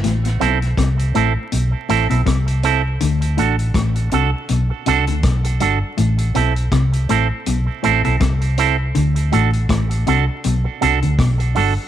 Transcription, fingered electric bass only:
X:1
M:4/4
L:1/16
Q:"Swing 16ths" 1/4=81
K:Ador
V:1 name="Fingered electric bass" clef=bass
A,,,2 B,,,2 C,,2 A,,, z B,,, z A,,, B,,, C,,4 | D,,2 A,,,2 A,,,2 C,, z B,,, z C,, D,, B,,,2 G,,, z | A,,,2 B,,,2 C,,2 A,,, z B,,, z A,,, B,,, C,,4 | D,,2 A,,,2 A,,,2 C,, z B,,, z C,, D,, B,,,2 G,,, z |]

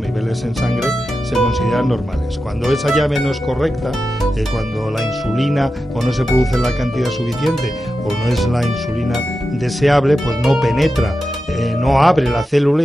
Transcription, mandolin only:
X:1
M:4/4
L:1/16
Q:1/4=115
K:G
V:1 name="Mandolin"
z4 d2 e2 d2 B4 z2 | z4 d2 e2 f6 A2 | B2 d4 e8 d2 | f2 e d3 c2 A B c4 A3/2 c/2 |
B2 d4 f8 A2 | _B3 c d2 _e e6- e A2 |]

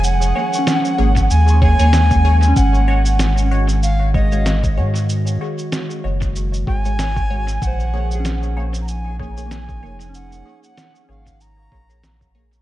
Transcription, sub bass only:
X:1
M:4/4
L:1/16
Q:"Swing 16ths" 1/4=95
K:Bbm
V:1 name="Sub bass" clef=bass
F,,,2 z4 A,,,2 E,,3 E,,4- E,, | A,,,12- A,,,2 A,,2- | A,,2 z4 G,,,4 A,,,6 | B,,,12- B,,,2 F,,,2- |
F,,,2 z4 A,,,4 B,,,2 B,,,4 |]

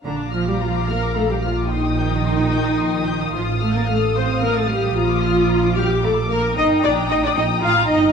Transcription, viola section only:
X:1
M:6/8
L:1/16
Q:3/8=74
K:Bb
V:1 name="Viola section"
D2 F G F2 B2 A G F2 | E12 | F2 A B A2 c2 B A G2 | F6 G2 A2 B2 |
e2 d2 e d e2 f2 e2 |]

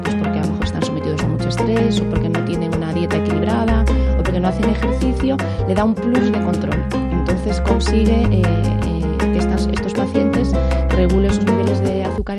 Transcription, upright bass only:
X:1
M:4/4
L:1/8
Q:1/4=158
K:Fm
V:1 name="Upright bass" clef=bass
F,,3 F,,3 B,,,2- | B,,,3 B,,2 G,, F,,2- | F,,3 C,,3 C,,2- | C,,3 G,,2 G,, F,,2- |
F,,3 C,,3 D,,2- | D,,3 A,,,3 D,,2- | D,,3 F,,3 C,,2- | C,,3 G,,3 F,,2 |]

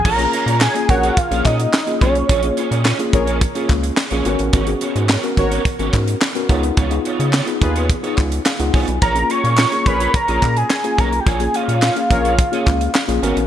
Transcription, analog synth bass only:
X:1
M:4/4
L:1/16
Q:1/4=107
K:A#phr
V:1 name="Analog synth bass" clef=bass
A,,,2 z A,,2 z A,,,2 z A,,, A,,2 z2 B,,,2 | A,,,2 z A,,2 z A,,,3 z C,,2 z A,,, G,,, =A,,, | G,,,2 z G,,2 z G,,,2 z G,,, G,,2 z2 C,,2 | C,,2 z C,2 z D,,3 z C,,2 z C,, ^B,,, =B,,, |
A,,,2 z A,,2 z A,,,2 z A,,, A,,2 z2 B,,,2 | A,,,2 z A,,2 z A,,,3 z C,,2 z A,,, G,,, =A,,, |]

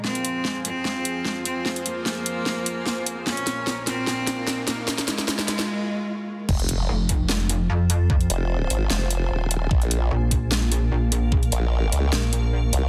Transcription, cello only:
X:1
M:4/4
L:1/8
Q:1/4=149
K:Fm
V:1 name="Cello"
C3 C4 C | z B,6- B, | D3 C4 B, | z A,6- A, |
z8 | z8 | z8 | z8 |]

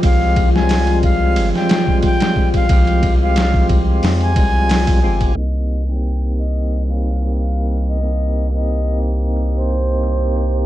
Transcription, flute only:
X:1
M:4/4
L:1/16
Q:"Swing 16ths" 1/4=90
K:Cm
V:1 name="Flute"
f3 a3 f3 g3 g3 f- | f3 f3 z3 a6 z | e3 g3 e3 f3 f3 e- | e3 e3 z3 c6 z |]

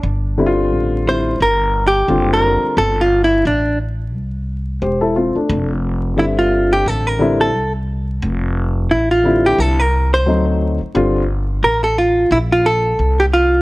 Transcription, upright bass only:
X:1
M:4/4
L:1/16
Q:"Swing 16ths" 1/4=88
K:Gdor
V:1 name="Upright bass" clef=bass
G,,,4 A,,,4 G,,,4 ^F,,,3 z | G,,,4 A,,,4 C,,4 E,,,3 z | F,,,4 G,,,4 A,,,4 C,,4 | F,,,4 A,,,4 C,,4 D,,3 z |
G,,,4 A,,,4 B,,,4 C,,4 |]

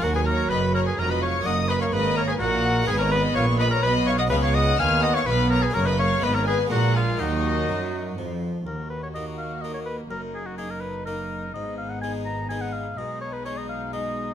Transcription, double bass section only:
X:1
M:3/4
L:1/8
Q:1/4=126
K:Ebm
V:1 name="Double bass section" clef=bass
E,,2 G,,,2 F,,,2 | G,,,2 A,,,2 B,,,2 | A,,,2 B,,,2 C,,2 | D,,2 E,,2 C,,2 |
G,,,2 A,,,2 B,,,2 | E,,2 G,,2 F,,2 | E,,6 | G,,,6 |
A,,,6 | C,,6 |]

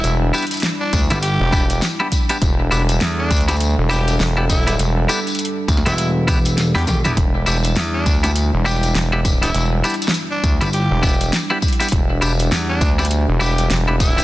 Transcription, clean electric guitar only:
X:1
M:4/4
L:1/16
Q:"Swing 16ths" 1/4=101
K:Em
V:1 name="Clean electric guitar"
z2 [B,DEG] z4 [B,DEG] z2 [B,DEG] z2 [B,DEG] z [B,DEG] | z2 [B,DEG] z4 [B,DEG] z2 [B,DEG] z2 [B,DEG] z [B,DEG] | z2 [B,DEG] z4 [B,DEG] z2 [B,DEG] z2 [B,DEG] z [B,DEG] | z2 [B,DEG] z4 [B,DEG] z2 [B,DEG] z2 [B,DEG] z [B,DEG] |
z2 [B,DEG] z4 [B,DEG] z2 [B,DEG] z2 [B,DEG] z [B,DEG] | z2 [B,DEG] z4 [B,DEG] z2 [B,DEG] z2 [B,DEG] z [B,DEG] |]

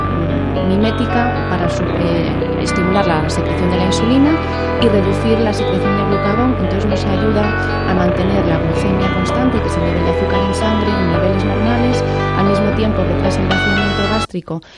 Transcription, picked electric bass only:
X:1
M:3/4
L:1/8
Q:1/4=114
K:Bm
V:1 name="Picked electric bass" clef=bass
F,,,6 | B,,,,6 | E,,,6 | G,,,6 |
F,,,6 | B,,,,6 | E,,,6 | G,,,6 |
F,,,6 |]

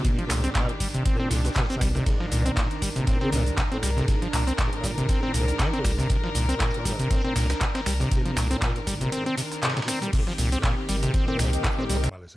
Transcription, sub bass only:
X:1
M:4/4
L:1/8
Q:"Swing 16ths" 1/4=119
K:Cm
V:1 name="Sub bass" clef=bass
z C,, z G,,, z C,, z C,, | z C,, z G,,, z C,, z C,, | z C,, z G,,, z C,, z C,, | z C,, z G,,, z C,, z C,, |
z C,, z G,,, z4 | z C,, z G,,, z C,, z C,, |]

